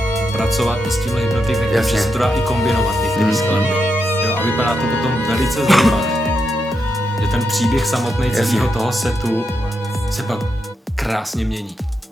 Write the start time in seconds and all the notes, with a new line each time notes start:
Already playing: G#2 A#4 E5 C#6
0.32 A#4 C#5
0.70 A#4 B4
1.07 G#2 A#4 C#5
1.44 A#4
1.80 A#4
2.17 G2 A#4 D#5 A#5
2.54 A#4 E5
2.91 A#4 D#5
3.28 G2 A#4 B5
3.64 A#4 C#6
4.00 A#4 D#6
4.37 D#2 G#4 B4 B5
4.77 G#4 A#5
5.15 G#4 B5
5.55 D#2 C#5 A#5
5.96 C#5 D#5
6.35 C#5
6.76 G#2 B4 A#5
7.20 B4
7.63 B4
8.04 G#2 B4 G#5
8.49 B4
8.91 B4
9.33 G#2 B4
9.78 B4
10.19 B4
10.60 G#2 B4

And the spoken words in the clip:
pracovat i s tímhle Jasně. že se to dá i kombinovat některé skladby. Jo, a vypadá to potom velice zajímavě. Že ten příběh samotný celého toho setu se pak krásně mění.